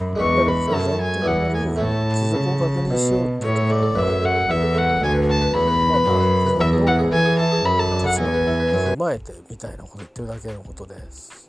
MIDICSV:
0, 0, Header, 1, 4, 480
1, 0, Start_track
1, 0, Key_signature, 3, "major"
1, 0, Tempo, 536673
1, 186, Time_signature, 3, 2, 24, 8
1, 3548, Tempo, 528634
1, 8074, End_track
2, 0, Start_track
2, 0, Title_t, "Violin"
2, 0, Program_c, 0, 40
2, 187, Note_on_c, 0, 85, 85
2, 432, Note_on_c, 0, 83, 72
2, 446, Note_off_c, 0, 85, 0
2, 666, Note_on_c, 0, 81, 79
2, 679, Note_off_c, 0, 83, 0
2, 902, Note_off_c, 0, 81, 0
2, 906, Note_on_c, 0, 80, 76
2, 1140, Note_on_c, 0, 78, 70
2, 1153, Note_off_c, 0, 80, 0
2, 1376, Note_off_c, 0, 78, 0
2, 1381, Note_on_c, 0, 80, 68
2, 1453, Note_off_c, 0, 80, 0
2, 1627, Note_on_c, 0, 81, 69
2, 2809, Note_off_c, 0, 81, 0
2, 3078, Note_on_c, 0, 73, 72
2, 3321, Note_on_c, 0, 74, 72
2, 3334, Note_off_c, 0, 73, 0
2, 3567, Note_on_c, 0, 76, 77
2, 3580, Note_off_c, 0, 74, 0
2, 3803, Note_on_c, 0, 78, 85
2, 3817, Note_off_c, 0, 76, 0
2, 4038, Note_on_c, 0, 76, 86
2, 4052, Note_off_c, 0, 78, 0
2, 4283, Note_on_c, 0, 78, 85
2, 4297, Note_off_c, 0, 76, 0
2, 4516, Note_off_c, 0, 78, 0
2, 4521, Note_on_c, 0, 80, 93
2, 4594, Note_off_c, 0, 80, 0
2, 4760, Note_on_c, 0, 81, 96
2, 4987, Note_off_c, 0, 81, 0
2, 4993, Note_on_c, 0, 83, 108
2, 5806, Note_off_c, 0, 83, 0
2, 5944, Note_on_c, 0, 76, 97
2, 6016, Note_off_c, 0, 76, 0
2, 6183, Note_on_c, 0, 78, 94
2, 6255, Note_off_c, 0, 78, 0
2, 6411, Note_on_c, 0, 80, 102
2, 6646, Note_off_c, 0, 80, 0
2, 6658, Note_on_c, 0, 81, 97
2, 6897, Note_on_c, 0, 83, 99
2, 6911, Note_off_c, 0, 81, 0
2, 7024, Note_on_c, 0, 81, 92
2, 7037, Note_off_c, 0, 83, 0
2, 7259, Note_off_c, 0, 81, 0
2, 7265, Note_on_c, 0, 78, 79
2, 7372, Note_off_c, 0, 78, 0
2, 7378, Note_on_c, 0, 80, 78
2, 8074, Note_off_c, 0, 80, 0
2, 8074, End_track
3, 0, Start_track
3, 0, Title_t, "Harpsichord"
3, 0, Program_c, 1, 6
3, 0, Note_on_c, 1, 42, 52
3, 0, Note_on_c, 1, 66, 45
3, 0, Note_on_c, 1, 71, 48
3, 137, Note_off_c, 1, 66, 0
3, 138, Note_on_c, 1, 56, 44
3, 144, Note_off_c, 1, 71, 0
3, 149, Note_off_c, 1, 42, 0
3, 154, Note_on_c, 1, 62, 46
3, 169, Note_on_c, 1, 71, 45
3, 180, Note_on_c, 1, 40, 52
3, 608, Note_on_c, 1, 57, 42
3, 621, Note_off_c, 1, 40, 0
3, 621, Note_off_c, 1, 56, 0
3, 625, Note_on_c, 1, 61, 43
3, 630, Note_off_c, 1, 62, 0
3, 633, Note_on_c, 1, 73, 42
3, 637, Note_off_c, 1, 71, 0
3, 648, Note_on_c, 1, 42, 48
3, 1087, Note_on_c, 1, 59, 43
3, 1097, Note_off_c, 1, 42, 0
3, 1098, Note_off_c, 1, 57, 0
3, 1106, Note_on_c, 1, 64, 44
3, 1107, Note_off_c, 1, 61, 0
3, 1111, Note_off_c, 1, 73, 0
3, 1115, Note_on_c, 1, 74, 45
3, 1128, Note_on_c, 1, 40, 48
3, 1575, Note_on_c, 1, 57, 42
3, 1578, Note_off_c, 1, 64, 0
3, 1582, Note_off_c, 1, 40, 0
3, 1582, Note_off_c, 1, 59, 0
3, 1589, Note_on_c, 1, 64, 43
3, 1596, Note_off_c, 1, 74, 0
3, 1607, Note_on_c, 1, 73, 41
3, 1614, Note_on_c, 1, 45, 44
3, 2068, Note_off_c, 1, 45, 0
3, 2098, Note_on_c, 1, 49, 40
3, 2551, Note_off_c, 1, 49, 0
3, 2597, Note_on_c, 1, 47, 45
3, 3010, Note_off_c, 1, 57, 0
3, 3017, Note_off_c, 1, 64, 0
3, 3026, Note_off_c, 1, 73, 0
3, 3037, Note_off_c, 1, 47, 0
3, 3076, Note_on_c, 1, 45, 51
3, 3182, Note_on_c, 1, 69, 46
3, 3310, Note_on_c, 1, 57, 45
3, 3311, Note_off_c, 1, 69, 0
3, 3424, Note_on_c, 1, 69, 45
3, 3434, Note_off_c, 1, 57, 0
3, 3514, Note_off_c, 1, 45, 0
3, 3535, Note_on_c, 1, 42, 50
3, 3537, Note_on_c, 1, 71, 38
3, 3551, Note_off_c, 1, 69, 0
3, 3663, Note_off_c, 1, 71, 0
3, 3665, Note_on_c, 1, 69, 47
3, 3782, Note_on_c, 1, 57, 40
3, 3794, Note_off_c, 1, 69, 0
3, 3902, Note_on_c, 1, 69, 44
3, 3912, Note_off_c, 1, 57, 0
3, 3987, Note_off_c, 1, 42, 0
3, 4026, Note_on_c, 1, 40, 54
3, 4029, Note_on_c, 1, 64, 47
3, 4032, Note_off_c, 1, 69, 0
3, 4144, Note_on_c, 1, 69, 44
3, 4155, Note_off_c, 1, 64, 0
3, 4258, Note_on_c, 1, 57, 49
3, 4272, Note_off_c, 1, 69, 0
3, 4389, Note_off_c, 1, 57, 0
3, 4389, Note_on_c, 1, 69, 49
3, 4471, Note_off_c, 1, 40, 0
3, 4500, Note_on_c, 1, 38, 57
3, 4509, Note_off_c, 1, 69, 0
3, 4615, Note_on_c, 1, 71, 49
3, 4748, Note_off_c, 1, 71, 0
3, 4864, Note_on_c, 1, 71, 55
3, 4946, Note_off_c, 1, 38, 0
3, 4981, Note_on_c, 1, 73, 44
3, 4984, Note_on_c, 1, 40, 57
3, 4991, Note_off_c, 1, 71, 0
3, 5100, Note_on_c, 1, 71, 54
3, 5102, Note_off_c, 1, 73, 0
3, 5227, Note_off_c, 1, 71, 0
3, 5338, Note_on_c, 1, 71, 52
3, 5424, Note_off_c, 1, 40, 0
3, 5458, Note_on_c, 1, 66, 59
3, 5463, Note_on_c, 1, 42, 64
3, 5466, Note_off_c, 1, 71, 0
3, 5580, Note_on_c, 1, 71, 49
3, 5585, Note_off_c, 1, 66, 0
3, 5705, Note_off_c, 1, 71, 0
3, 5817, Note_on_c, 1, 71, 55
3, 5901, Note_off_c, 1, 42, 0
3, 5934, Note_on_c, 1, 40, 62
3, 5937, Note_off_c, 1, 71, 0
3, 6056, Note_on_c, 1, 68, 53
3, 6181, Note_off_c, 1, 68, 0
3, 6182, Note_on_c, 1, 64, 54
3, 6291, Note_on_c, 1, 68, 57
3, 6303, Note_off_c, 1, 64, 0
3, 6374, Note_off_c, 1, 40, 0
3, 6411, Note_on_c, 1, 69, 46
3, 6415, Note_on_c, 1, 52, 60
3, 6417, Note_off_c, 1, 68, 0
3, 6531, Note_off_c, 1, 69, 0
3, 6532, Note_on_c, 1, 68, 54
3, 6657, Note_off_c, 1, 68, 0
3, 6658, Note_on_c, 1, 64, 52
3, 6774, Note_on_c, 1, 68, 50
3, 6780, Note_off_c, 1, 64, 0
3, 6856, Note_off_c, 1, 52, 0
3, 6892, Note_off_c, 1, 68, 0
3, 6892, Note_on_c, 1, 42, 58
3, 7011, Note_on_c, 1, 69, 46
3, 7136, Note_on_c, 1, 62, 44
3, 7138, Note_off_c, 1, 69, 0
3, 7256, Note_on_c, 1, 69, 45
3, 7261, Note_off_c, 1, 62, 0
3, 7339, Note_off_c, 1, 42, 0
3, 7376, Note_off_c, 1, 69, 0
3, 7390, Note_on_c, 1, 40, 54
3, 7517, Note_on_c, 1, 71, 43
3, 7635, Note_off_c, 1, 71, 0
3, 7636, Note_on_c, 1, 64, 43
3, 7753, Note_on_c, 1, 71, 44
3, 7756, Note_off_c, 1, 64, 0
3, 7835, Note_off_c, 1, 40, 0
3, 7876, Note_off_c, 1, 71, 0
3, 7876, Note_on_c, 1, 73, 37
3, 7877, Note_on_c, 1, 42, 46
3, 7990, Note_on_c, 1, 71, 45
3, 7992, Note_off_c, 1, 73, 0
3, 8074, Note_off_c, 1, 42, 0
3, 8074, Note_off_c, 1, 71, 0
3, 8074, End_track
4, 0, Start_track
4, 0, Title_t, "Cello"
4, 0, Program_c, 2, 42
4, 0, Note_on_c, 2, 42, 70
4, 175, Note_off_c, 2, 42, 0
4, 192, Note_on_c, 2, 40, 69
4, 651, Note_off_c, 2, 40, 0
4, 656, Note_on_c, 2, 42, 55
4, 1127, Note_off_c, 2, 42, 0
4, 1142, Note_on_c, 2, 40, 61
4, 1620, Note_on_c, 2, 45, 61
4, 1634, Note_off_c, 2, 40, 0
4, 2103, Note_on_c, 2, 49, 53
4, 2116, Note_off_c, 2, 45, 0
4, 2586, Note_off_c, 2, 49, 0
4, 2592, Note_on_c, 2, 47, 56
4, 3061, Note_off_c, 2, 47, 0
4, 3066, Note_on_c, 2, 45, 67
4, 3511, Note_off_c, 2, 45, 0
4, 3546, Note_on_c, 2, 42, 60
4, 4019, Note_off_c, 2, 42, 0
4, 4025, Note_on_c, 2, 40, 66
4, 4498, Note_off_c, 2, 40, 0
4, 4511, Note_on_c, 2, 38, 73
4, 4978, Note_off_c, 2, 38, 0
4, 4982, Note_on_c, 2, 40, 69
4, 5450, Note_off_c, 2, 40, 0
4, 5457, Note_on_c, 2, 42, 83
4, 5925, Note_off_c, 2, 42, 0
4, 5932, Note_on_c, 2, 40, 83
4, 6400, Note_off_c, 2, 40, 0
4, 6408, Note_on_c, 2, 52, 72
4, 6879, Note_off_c, 2, 52, 0
4, 6887, Note_on_c, 2, 42, 76
4, 7373, Note_on_c, 2, 40, 69
4, 7387, Note_off_c, 2, 42, 0
4, 7859, Note_on_c, 2, 42, 62
4, 7873, Note_off_c, 2, 40, 0
4, 8074, Note_off_c, 2, 42, 0
4, 8074, End_track
0, 0, End_of_file